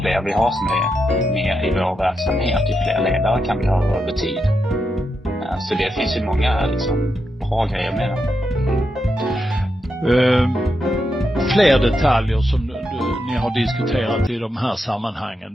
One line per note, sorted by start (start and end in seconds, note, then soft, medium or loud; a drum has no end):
0.00 0.10 C#2 medium
0.11 0.37 E2 medium
0.29 0.38 G#5 medium
0.37 0.64 D2 medium
0.42 0.56 A5 medium
0.56 0.66 B5 loud
0.64 0.91 A1 medium
0.69 0.83 C#6 loud
0.83 0.92 A5 medium
0.91 1.17 C#2 medium
0.91 1.09 E5 medium
1.08 1.18 A#3 medium
1.08 1.18 D#4 medium
1.08 1.18 F4 medium
1.08 1.19 F#4 medium
1.08 1.18 C#5 medium
1.08 1.20 C#5 medium
1.18 1.44 B1 medium
1.18 1.60 D#5 medium
1.44 1.71 D#2 medium
1.62 1.72 A#3 medium
1.62 1.72 D#4 medium
1.62 1.72 F4 medium
1.62 1.72 F#4 medium
1.62 1.72 C#5 medium
1.71 1.98 F#2 medium
1.99 2.26 F2 medium
2.18 2.28 D#5 loud
2.26 2.53 C#2 medium
2.26 2.42 A#3 medium
2.26 2.41 C#4 medium
2.26 2.42 F4 medium
2.26 2.42 G#4 medium
2.26 2.42 C5 medium
2.31 2.45 C#5 medium
2.46 2.55 D5 medium
2.54 2.80 G#1 medium
2.54 2.71 D#5 medium
2.72 2.82 F5 loud
2.81 3.07 A1 medium
2.85 3.29 E5 medium
2.97 3.07 G3 medium
2.97 3.07 C#4 medium
2.97 3.07 E4 medium
2.97 3.07 F#4 medium
2.97 3.07 B4 medium
3.09 3.35 B1 medium
3.34 3.62 E1 medium
3.34 4.09 G#3 medium
3.34 4.10 B3 medium
3.34 4.10 D#4 medium
3.34 4.08 F#4 medium
3.62 3.89 G#1 medium
3.81 3.90 D5 medium
3.90 4.15 D#2 medium
3.94 4.07 D#5 medium
4.09 4.18 F#4 medium
4.16 4.43 E2 medium
4.20 4.34 B4 medium
4.36 4.45 D#5 medium
4.43 4.70 G#2 medium
4.43 4.61 C#5 medium
4.64 4.69 A#4 medium
4.69 4.97 F#2 medium
4.69 4.97 A#3 medium
4.69 4.98 B3 medium
4.69 4.98 D#4 medium
4.69 4.98 F#4 medium
4.97 5.13 C#3 medium
5.14 muted upright bass stroke soft
5.25 5.51 F2 medium
5.25 5.40 G#3 medium
5.25 5.40 B3 medium
5.25 5.40 D#4 medium
5.25 5.41 G#4 medium
5.52 5.78 F#2 medium
5.56 5.70 A5 medium
5.72 5.80 G#5 loud
5.79 5.94 G#2 medium
5.79 5.97 F#5 medium
5.96 6.05 A3 medium
5.96 6.05 C#4 medium
5.96 6.06 E4 medium
5.96 6.06 G#4 medium
5.96 6.07 E5 medium
5.96 muted upright bass stroke soft
6.06 6.32 E2 medium
6.10 6.24 D#5 medium
6.26 6.35 F#4 medium
6.33 6.59 C#2 medium
6.38 6.52 A4 medium
6.53 6.62 C#5 medium
6.60 6.87 B1 medium
6.60 6.85 B3 medium
6.60 6.86 D4 medium
6.60 6.86 F4 medium
6.60 6.87 A4 medium
6.65 6.79 D5 medium
6.81 6.86 B4 medium
6.87 7.14 A1 medium
6.87 7.02 B3 medium
6.87 7.02 D4 medium
6.87 7.02 F4 medium
6.87 7.03 A4 medium
7.15 7.41 A#1 medium
7.41 7.68 G#1 medium
7.70 7.95 A1 medium
7.83 7.89 A5 medium
7.91 7.98 E5 medium
7.96 8.22 B1 medium
7.96 8.14 C5 medium
8.16 8.25 D5 medium
8.24 8.50 G1 medium
8.24 8.41 C5 medium
8.42 8.51 B4 medium
8.51 8.76 C2 medium
8.55 8.68 A4 medium
8.67 8.76 A3 medium
8.67 8.76 C4 medium
8.67 8.76 E4 medium
8.67 8.76 F#4 medium
8.67 8.78 G4 medium
8.78 9.04 D2 medium
8.78 8.95 G#4 medium
8.95 9.05 C5 medium
9.04 9.29 A2 medium
9.04 9.14 E5 medium
9.17 9.30 A3 medium
9.17 9.30 C4 medium
9.17 9.30 E4 medium
9.17 9.24 A5 medium
9.21 9.30 F#4 medium
9.26 9.33 G#5 medium
9.30 9.56 G#2 medium
9.36 9.49 F#5 medium
9.51 9.56 A5 loud
9.57 9.83 F#2 medium
9.84 10.11 E2 medium
9.90 10.03 F#5 medium
10.05 10.14 B4 medium
10.11 10.37 G#2 medium
10.17 10.31 D#5 medium
10.32 10.65 G#5 medium
10.38 10.65 F#2 medium
10.55 10.65 G#3 medium
10.55 10.65 B3 medium
10.55 10.65 D#4 medium
10.55 10.65 F#4 medium
10.65 10.92 E2 medium
10.80 11.17 G3 medium
10.80 11.17 C4 medium
10.80 11.18 C#4 medium
10.80 11.18 F4 medium
10.85 10.94 C5 medium
10.93 11.19 D#2 medium
10.97 11.11 C#5 medium
11.12 11.21 D5 medium
11.20 11.46 A#1 medium
11.20 11.38 D#5 medium
11.35 11.45 G3 medium
11.35 11.46 C4 medium
11.35 11.46 C#4 medium
11.35 11.46 F4 medium
11.39 11.48 F5 medium
11.47 11.56 C2 medium
11.51 11.65 G5 loud
11.56 11.64 A#1 medium
11.63 11.72 G1 medium
11.63 11.99 G3 medium
11.63 11.99 C4 medium
11.63 11.99 C#4 medium
11.63 11.99 D#4 medium
11.63 11.75 A#4 medium
11.73 12.00 G1 medium
11.78 11.92 C#5 medium
11.93 12.02 F5 loud
12.01 12.27 G#1 medium
12.01 12.13 G5 medium
12.28 12.54 C2 medium
12.56 12.82 D#2 medium
12.74 12.84 D#5 medium
12.83 13.09 F2 medium
12.83 13.00 G#5 medium
12.98 13.08 A3 medium
12.98 13.09 B3 medium
12.98 13.09 D4 medium
12.98 13.09 F4 medium
12.98 13.10 C6 loud
13.10 13.36 G2 medium
13.10 13.27 B5 medium
13.29 13.38 A5 loud
13.37 13.63 A2 medium
13.41 13.55 G5 medium
13.56 13.65 F#5 medium
13.65 13.91 B2 medium
13.65 13.82 F5 medium
13.80 13.90 A3 medium
13.80 13.90 B3 medium
13.80 13.90 D4 medium
13.80 13.90 F4 medium
13.80 13.92 A4 medium
13.92 14.18 G2 medium
13.92 14.09 D5 medium
14.07 14.27 G#3 medium
14.07 14.27 A#3 medium
14.07 14.27 C#4 medium
14.07 14.27 F4 medium
14.07 14.19 F5 medium
14.19 14.27 F#2 medium
14.19 14.27 F#5 medium